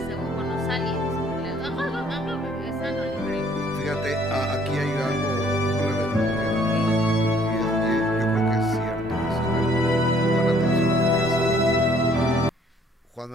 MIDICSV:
0, 0, Header, 1, 12, 480
1, 0, Start_track
1, 0, Tempo, 753769
1, 109, Time_signature, 4, 2, 24, 8
1, 2508, Tempo, 738007
1, 6348, Tempo, 769231
1, 8001, End_track
2, 0, Start_track
2, 0, Title_t, "Violin section"
2, 0, Program_c, 0, 48
2, 0, Note_on_c, 0, 83, 87
2, 108, Note_on_c, 0, 81, 89
2, 110, Note_off_c, 0, 83, 0
2, 1074, Note_off_c, 0, 81, 0
2, 1074, Note_on_c, 0, 79, 78
2, 1536, Note_off_c, 0, 79, 0
2, 1773, Note_on_c, 0, 84, 83
2, 2001, Note_off_c, 0, 84, 0
2, 2023, Note_on_c, 0, 86, 97
2, 2506, Note_on_c, 0, 88, 107
2, 2509, Note_off_c, 0, 86, 0
2, 2991, Note_off_c, 0, 88, 0
2, 2997, Note_on_c, 0, 86, 112
2, 3947, Note_on_c, 0, 85, 122
2, 3948, Note_off_c, 0, 86, 0
2, 4895, Note_off_c, 0, 85, 0
2, 4906, Note_on_c, 0, 81, 102
2, 5379, Note_off_c, 0, 81, 0
2, 5879, Note_on_c, 0, 83, 127
2, 6824, Note_off_c, 0, 83, 0
2, 6846, Note_on_c, 0, 88, 127
2, 7792, Note_on_c, 0, 86, 127
2, 7795, Note_off_c, 0, 88, 0
2, 8001, Note_off_c, 0, 86, 0
2, 8001, End_track
3, 0, Start_track
3, 0, Title_t, "Clarinet"
3, 0, Program_c, 1, 71
3, 0, Note_on_c, 1, 71, 67
3, 82, Note_off_c, 1, 71, 0
3, 106, Note_on_c, 1, 72, 69
3, 589, Note_on_c, 1, 74, 62
3, 599, Note_off_c, 1, 72, 0
3, 832, Note_on_c, 1, 72, 68
3, 842, Note_off_c, 1, 74, 0
3, 1073, Note_on_c, 1, 76, 64
3, 1082, Note_off_c, 1, 72, 0
3, 1310, Note_on_c, 1, 74, 67
3, 1320, Note_off_c, 1, 76, 0
3, 1547, Note_on_c, 1, 72, 74
3, 1556, Note_off_c, 1, 74, 0
3, 2013, Note_off_c, 1, 72, 0
3, 2017, Note_on_c, 1, 71, 76
3, 2497, Note_off_c, 1, 71, 0
3, 2508, Note_on_c, 1, 74, 68
3, 2987, Note_on_c, 1, 71, 77
3, 2997, Note_off_c, 1, 74, 0
3, 3229, Note_on_c, 1, 73, 75
3, 3238, Note_off_c, 1, 71, 0
3, 3470, Note_on_c, 1, 74, 81
3, 3480, Note_off_c, 1, 73, 0
3, 3713, Note_on_c, 1, 71, 73
3, 3723, Note_off_c, 1, 74, 0
3, 3940, Note_off_c, 1, 71, 0
3, 3944, Note_on_c, 1, 73, 88
3, 4178, Note_on_c, 1, 75, 93
3, 4188, Note_off_c, 1, 73, 0
3, 4420, Note_on_c, 1, 76, 87
3, 4430, Note_off_c, 1, 75, 0
3, 4727, Note_off_c, 1, 76, 0
3, 4893, Note_on_c, 1, 73, 91
3, 5384, Note_on_c, 1, 78, 106
3, 5393, Note_off_c, 1, 73, 0
3, 5628, Note_on_c, 1, 76, 95
3, 5638, Note_off_c, 1, 78, 0
3, 6842, Note_on_c, 1, 73, 92
3, 6851, Note_off_c, 1, 76, 0
3, 7077, Note_on_c, 1, 71, 74
3, 7086, Note_off_c, 1, 73, 0
3, 7310, Note_off_c, 1, 71, 0
3, 7314, Note_on_c, 1, 76, 111
3, 8001, Note_off_c, 1, 76, 0
3, 8001, End_track
4, 0, Start_track
4, 0, Title_t, "Flute section"
4, 0, Program_c, 2, 73
4, 0, Note_on_c, 2, 71, 72
4, 105, Note_on_c, 2, 69, 74
4, 106, Note_off_c, 2, 71, 0
4, 1052, Note_off_c, 2, 69, 0
4, 1080, Note_on_c, 2, 67, 68
4, 1548, Note_off_c, 2, 67, 0
4, 1773, Note_on_c, 2, 72, 72
4, 2001, Note_off_c, 2, 72, 0
4, 2018, Note_on_c, 2, 74, 78
4, 2502, Note_on_c, 2, 76, 89
4, 2507, Note_off_c, 2, 74, 0
4, 2986, Note_on_c, 2, 74, 92
4, 2989, Note_off_c, 2, 76, 0
4, 3938, Note_on_c, 2, 73, 97
4, 3942, Note_off_c, 2, 74, 0
4, 4891, Note_off_c, 2, 73, 0
4, 4893, Note_on_c, 2, 69, 86
4, 5372, Note_off_c, 2, 69, 0
4, 5860, Note_on_c, 2, 71, 116
4, 6815, Note_off_c, 2, 71, 0
4, 6837, Note_on_c, 2, 76, 122
4, 7784, Note_on_c, 2, 74, 112
4, 7790, Note_off_c, 2, 76, 0
4, 8001, Note_off_c, 2, 74, 0
4, 8001, End_track
5, 0, Start_track
5, 0, Title_t, "Violin section"
5, 0, Program_c, 3, 48
5, 0, Note_on_c, 3, 71, 82
5, 106, Note_off_c, 3, 71, 0
5, 108, Note_on_c, 3, 69, 80
5, 1073, Note_off_c, 3, 69, 0
5, 1074, Note_on_c, 3, 67, 66
5, 1545, Note_off_c, 3, 67, 0
5, 1780, Note_on_c, 3, 72, 72
5, 2005, Note_off_c, 3, 72, 0
5, 2020, Note_on_c, 3, 74, 82
5, 2498, Note_off_c, 3, 74, 0
5, 2517, Note_on_c, 3, 76, 96
5, 2996, Note_off_c, 3, 76, 0
5, 3001, Note_on_c, 3, 74, 101
5, 3946, Note_on_c, 3, 73, 111
5, 3950, Note_off_c, 3, 74, 0
5, 4876, Note_off_c, 3, 73, 0
5, 4900, Note_on_c, 3, 69, 84
5, 5385, Note_off_c, 3, 69, 0
5, 5877, Note_on_c, 3, 71, 108
5, 6823, Note_off_c, 3, 71, 0
5, 6849, Note_on_c, 3, 76, 111
5, 7786, Note_on_c, 3, 74, 120
5, 7796, Note_off_c, 3, 76, 0
5, 8001, Note_off_c, 3, 74, 0
5, 8001, End_track
6, 0, Start_track
6, 0, Title_t, "Harp"
6, 0, Program_c, 4, 46
6, 0, Note_on_c, 4, 40, 55
6, 0, Note_on_c, 4, 47, 45
6, 0, Note_on_c, 4, 64, 42
6, 0, Note_on_c, 4, 67, 41
6, 0, Note_on_c, 4, 71, 47
6, 0, Note_on_c, 4, 76, 53
6, 0, Note_on_c, 4, 79, 47
6, 0, Note_on_c, 4, 83, 48
6, 101, Note_off_c, 4, 40, 0
6, 109, Note_on_c, 4, 40, 59
6, 126, Note_off_c, 4, 71, 0
6, 126, Note_off_c, 4, 83, 0
6, 128, Note_off_c, 4, 47, 0
6, 228, Note_on_c, 4, 52, 47
6, 337, Note_off_c, 4, 64, 0
6, 345, Note_on_c, 4, 64, 49
6, 463, Note_off_c, 4, 67, 0
6, 471, Note_on_c, 4, 67, 49
6, 588, Note_on_c, 4, 72, 53
6, 703, Note_off_c, 4, 76, 0
6, 710, Note_on_c, 4, 76, 53
6, 825, Note_off_c, 4, 79, 0
6, 833, Note_on_c, 4, 79, 57
6, 951, Note_on_c, 4, 84, 57
6, 1064, Note_off_c, 4, 79, 0
6, 1071, Note_on_c, 4, 79, 61
6, 1183, Note_off_c, 4, 84, 0
6, 1191, Note_on_c, 4, 84, 51
6, 1300, Note_off_c, 4, 79, 0
6, 1308, Note_on_c, 4, 79, 53
6, 1420, Note_off_c, 4, 84, 0
6, 1428, Note_on_c, 4, 84, 53
6, 1539, Note_off_c, 4, 79, 0
6, 1547, Note_on_c, 4, 79, 56
6, 1656, Note_off_c, 4, 76, 0
6, 1664, Note_on_c, 4, 76, 54
6, 1776, Note_off_c, 4, 72, 0
6, 1783, Note_on_c, 4, 72, 55
6, 1898, Note_off_c, 4, 67, 0
6, 1906, Note_on_c, 4, 67, 51
6, 2024, Note_on_c, 4, 43, 73
6, 2039, Note_off_c, 4, 64, 0
6, 2041, Note_off_c, 4, 40, 0
6, 2041, Note_off_c, 4, 52, 0
6, 2042, Note_off_c, 4, 72, 0
6, 2042, Note_off_c, 4, 76, 0
6, 2042, Note_off_c, 4, 84, 0
6, 2148, Note_on_c, 4, 50, 55
6, 2268, Note_on_c, 4, 62, 56
6, 2387, Note_off_c, 4, 67, 0
6, 2394, Note_on_c, 4, 67, 60
6, 2513, Note_on_c, 4, 71, 62
6, 2749, Note_off_c, 4, 79, 0
6, 2878, Note_on_c, 4, 83, 65
6, 2995, Note_on_c, 4, 79, 75
6, 3108, Note_off_c, 4, 83, 0
6, 3230, Note_off_c, 4, 79, 0
6, 3238, Note_on_c, 4, 79, 63
6, 3360, Note_on_c, 4, 83, 67
6, 3471, Note_off_c, 4, 79, 0
6, 3479, Note_on_c, 4, 79, 64
6, 3598, Note_on_c, 4, 74, 67
6, 3709, Note_off_c, 4, 71, 0
6, 3717, Note_on_c, 4, 71, 67
6, 3828, Note_off_c, 4, 67, 0
6, 3836, Note_on_c, 4, 67, 60
6, 3950, Note_on_c, 4, 45, 83
6, 3965, Note_off_c, 4, 43, 0
6, 3965, Note_off_c, 4, 62, 0
6, 3966, Note_off_c, 4, 50, 0
6, 3966, Note_off_c, 4, 74, 0
6, 3966, Note_off_c, 4, 79, 0
6, 3966, Note_off_c, 4, 83, 0
6, 3967, Note_off_c, 4, 71, 0
6, 3968, Note_off_c, 4, 67, 0
6, 4066, Note_on_c, 4, 52, 60
6, 4186, Note_on_c, 4, 57, 60
6, 4307, Note_on_c, 4, 64, 63
6, 4424, Note_on_c, 4, 69, 70
6, 4535, Note_off_c, 4, 64, 0
6, 4543, Note_on_c, 4, 64, 69
6, 4661, Note_on_c, 4, 76, 69
6, 4777, Note_on_c, 4, 81, 67
6, 4891, Note_off_c, 4, 76, 0
6, 4899, Note_on_c, 4, 76, 79
6, 5013, Note_off_c, 4, 81, 0
6, 5021, Note_on_c, 4, 81, 62
6, 5135, Note_off_c, 4, 76, 0
6, 5143, Note_on_c, 4, 76, 74
6, 5260, Note_off_c, 4, 81, 0
6, 5267, Note_on_c, 4, 81, 68
6, 5382, Note_off_c, 4, 76, 0
6, 5390, Note_on_c, 4, 76, 70
6, 5503, Note_off_c, 4, 69, 0
6, 5511, Note_on_c, 4, 69, 74
6, 5627, Note_off_c, 4, 64, 0
6, 5635, Note_on_c, 4, 64, 71
6, 5748, Note_off_c, 4, 57, 0
6, 5756, Note_on_c, 4, 57, 69
6, 5874, Note_on_c, 4, 40, 87
6, 5888, Note_off_c, 4, 52, 0
6, 5890, Note_off_c, 4, 45, 0
6, 5890, Note_off_c, 4, 69, 0
6, 5891, Note_off_c, 4, 57, 0
6, 5891, Note_off_c, 4, 81, 0
6, 5992, Note_on_c, 4, 47, 64
6, 6109, Note_on_c, 4, 55, 67
6, 6218, Note_off_c, 4, 64, 0
6, 6226, Note_on_c, 4, 64, 67
6, 6469, Note_on_c, 4, 67, 77
6, 6586, Note_off_c, 4, 76, 0
6, 6594, Note_on_c, 4, 76, 73
6, 6719, Note_on_c, 4, 83, 76
6, 6837, Note_off_c, 4, 76, 0
6, 6844, Note_on_c, 4, 76, 79
6, 6958, Note_off_c, 4, 83, 0
6, 6965, Note_on_c, 4, 83, 66
6, 7078, Note_off_c, 4, 76, 0
6, 7086, Note_on_c, 4, 76, 74
6, 7191, Note_off_c, 4, 83, 0
6, 7199, Note_on_c, 4, 83, 69
6, 7312, Note_off_c, 4, 76, 0
6, 7320, Note_on_c, 4, 76, 73
6, 7432, Note_off_c, 4, 67, 0
6, 7439, Note_on_c, 4, 67, 76
6, 7668, Note_off_c, 4, 64, 0
6, 7676, Note_on_c, 4, 64, 67
6, 7787, Note_off_c, 4, 40, 0
6, 7795, Note_on_c, 4, 40, 80
6, 7811, Note_off_c, 4, 83, 0
6, 7815, Note_off_c, 4, 47, 0
6, 7911, Note_on_c, 4, 52, 65
6, 8001, Note_off_c, 4, 40, 0
6, 8001, Note_off_c, 4, 52, 0
6, 8001, Note_off_c, 4, 55, 0
6, 8001, Note_off_c, 4, 64, 0
6, 8001, Note_off_c, 4, 67, 0
6, 8001, Note_off_c, 4, 76, 0
6, 8001, End_track
7, 0, Start_track
7, 0, Title_t, "French horn section"
7, 0, Program_c, 5, 60
7, 0, Note_on_c, 5, 59, 59
7, 0, Note_on_c, 5, 67, 56
7, 83, Note_off_c, 5, 59, 0
7, 111, Note_on_c, 5, 60, 68
7, 1916, Note_off_c, 5, 60, 0
7, 1916, Note_off_c, 5, 67, 0
7, 2024, Note_on_c, 5, 59, 71
7, 2025, Note_on_c, 5, 67, 77
7, 3920, Note_off_c, 5, 59, 0
7, 3921, Note_off_c, 5, 67, 0
7, 3944, Note_on_c, 5, 57, 94
7, 3946, Note_on_c, 5, 64, 91
7, 5754, Note_off_c, 5, 57, 0
7, 5754, Note_off_c, 5, 64, 0
7, 5865, Note_on_c, 5, 67, 93
7, 5872, Note_on_c, 5, 59, 92
7, 7771, Note_off_c, 5, 59, 0
7, 7790, Note_on_c, 5, 60, 90
7, 8001, Note_off_c, 5, 60, 0
7, 8001, Note_off_c, 5, 67, 0
7, 8001, End_track
8, 0, Start_track
8, 0, Title_t, "Viola section"
8, 0, Program_c, 6, 48
8, 0, Note_on_c, 6, 59, 57
8, 0, Note_on_c, 6, 67, 56
8, 82, Note_off_c, 6, 59, 0
8, 104, Note_on_c, 6, 60, 61
8, 1994, Note_off_c, 6, 60, 0
8, 1995, Note_off_c, 6, 67, 0
8, 2018, Note_on_c, 6, 67, 72
8, 2020, Note_on_c, 6, 59, 72
8, 3917, Note_off_c, 6, 67, 0
8, 3944, Note_on_c, 6, 64, 84
8, 4392, Note_off_c, 6, 59, 0
8, 4415, Note_on_c, 6, 57, 87
8, 5866, Note_off_c, 6, 57, 0
8, 5872, Note_on_c, 6, 55, 95
8, 7768, Note_off_c, 6, 64, 0
8, 7791, Note_on_c, 6, 60, 85
8, 8001, Note_off_c, 6, 55, 0
8, 8001, Note_off_c, 6, 60, 0
8, 8001, End_track
9, 0, Start_track
9, 0, Title_t, "Grand piano"
9, 0, Program_c, 7, 0
9, 0, Control_c, 7, 64, 127
9, 0, Note_on_c, 7, 47, 45
9, 0, Note_on_c, 7, 64, 46
9, 0, Note_on_c, 7, 71, 46
9, 110, Note_off_c, 7, 64, 0
9, 110, Note_on_c, 7, 40, 52
9, 120, Control_c, 7, 64, 0
9, 121, Note_off_c, 7, 47, 0
9, 122, Note_off_c, 7, 71, 0
9, 212, Control_c, 7, 64, 127
9, 350, Note_on_c, 7, 64, 48
9, 596, Note_on_c, 7, 72, 45
9, 737, Note_off_c, 7, 64, 0
9, 832, Note_on_c, 7, 64, 43
9, 979, Note_off_c, 7, 72, 0
9, 1049, Note_off_c, 7, 40, 0
9, 1070, Note_on_c, 7, 40, 53
9, 1215, Note_off_c, 7, 64, 0
9, 1307, Note_on_c, 7, 52, 53
9, 1549, Note_on_c, 7, 72, 51
9, 1685, Note_off_c, 7, 52, 0
9, 1780, Note_on_c, 7, 64, 55
9, 1927, Note_off_c, 7, 72, 0
9, 1995, Note_off_c, 7, 40, 0
9, 2022, Note_off_c, 7, 64, 0
9, 2023, Note_on_c, 7, 43, 62
9, 2034, Control_c, 7, 64, 0
9, 2137, Control_c, 7, 64, 127
9, 2266, Note_on_c, 7, 62, 58
9, 2507, Note_on_c, 7, 71, 52
9, 2655, Note_off_c, 7, 62, 0
9, 2752, Note_on_c, 7, 62, 50
9, 2895, Note_off_c, 7, 71, 0
9, 2967, Note_off_c, 7, 43, 0
9, 2992, Note_on_c, 7, 50, 54
9, 3137, Note_off_c, 7, 62, 0
9, 3235, Note_on_c, 7, 62, 60
9, 3379, Note_off_c, 7, 50, 0
9, 3474, Note_on_c, 7, 71, 64
9, 3619, Note_off_c, 7, 62, 0
9, 3716, Note_on_c, 7, 62, 66
9, 3851, Note_off_c, 7, 71, 0
9, 3943, Note_on_c, 7, 45, 78
9, 3948, Note_off_c, 7, 62, 0
9, 3958, Control_c, 7, 64, 0
9, 4070, Control_c, 7, 64, 127
9, 4179, Note_on_c, 7, 57, 63
9, 4418, Note_on_c, 7, 69, 64
9, 4560, Note_off_c, 7, 57, 0
9, 4659, Note_on_c, 7, 57, 63
9, 4798, Note_off_c, 7, 69, 0
9, 4867, Note_off_c, 7, 45, 0
9, 4901, Note_on_c, 7, 52, 63
9, 5041, Note_off_c, 7, 57, 0
9, 5136, Note_on_c, 7, 57, 67
9, 5288, Note_off_c, 7, 52, 0
9, 5384, Note_on_c, 7, 69, 68
9, 5528, Note_off_c, 7, 57, 0
9, 5625, Note_on_c, 7, 57, 70
9, 5773, Note_off_c, 7, 69, 0
9, 5867, Note_off_c, 7, 57, 0
9, 5867, Note_on_c, 7, 40, 79
9, 5879, Control_c, 7, 64, 0
9, 5965, Control_c, 7, 64, 127
9, 6106, Note_on_c, 7, 55, 69
9, 6349, Note_on_c, 7, 71, 66
9, 6493, Note_off_c, 7, 55, 0
9, 6591, Note_on_c, 7, 55, 63
9, 6745, Note_off_c, 7, 71, 0
9, 6818, Note_off_c, 7, 40, 0
9, 6844, Note_on_c, 7, 47, 60
9, 6987, Note_off_c, 7, 55, 0
9, 7079, Note_on_c, 7, 55, 69
9, 7225, Note_off_c, 7, 47, 0
9, 7315, Note_on_c, 7, 71, 70
9, 7460, Note_off_c, 7, 55, 0
9, 7554, Note_on_c, 7, 55, 68
9, 7697, Note_off_c, 7, 71, 0
9, 7784, Note_on_c, 7, 40, 82
9, 7792, Note_off_c, 7, 55, 0
9, 7807, Control_c, 7, 64, 0
9, 7921, Control_c, 7, 64, 127
9, 8001, Note_off_c, 7, 40, 0
9, 8001, End_track
10, 0, Start_track
10, 0, Title_t, "Timpani"
10, 0, Program_c, 8, 47
10, 3944, Note_on_c, 8, 45, 86
10, 4629, Note_off_c, 8, 45, 0
10, 8001, End_track
11, 0, Start_track
11, 0, Title_t, "Cello section"
11, 0, Program_c, 10, 48
11, 0, Note_on_c, 10, 40, 58
11, 1997, Note_off_c, 10, 40, 0
11, 2021, Note_on_c, 10, 43, 78
11, 3919, Note_off_c, 10, 43, 0
11, 3942, Note_on_c, 10, 45, 82
11, 5840, Note_off_c, 10, 45, 0
11, 5870, Note_on_c, 10, 40, 91
11, 8001, Note_off_c, 10, 40, 0
11, 8001, End_track
12, 0, Start_track
12, 0, Title_t, "Double bass section"
12, 0, Program_c, 11, 48
12, 0, Note_on_c, 11, 28, 56
12, 1996, Note_off_c, 11, 28, 0
12, 2020, Note_on_c, 11, 31, 77
12, 3918, Note_off_c, 11, 31, 0
12, 3948, Note_on_c, 11, 33, 85
12, 5843, Note_off_c, 11, 33, 0
12, 5868, Note_on_c, 11, 28, 96
12, 8001, Note_off_c, 11, 28, 0
12, 8001, End_track
0, 0, End_of_file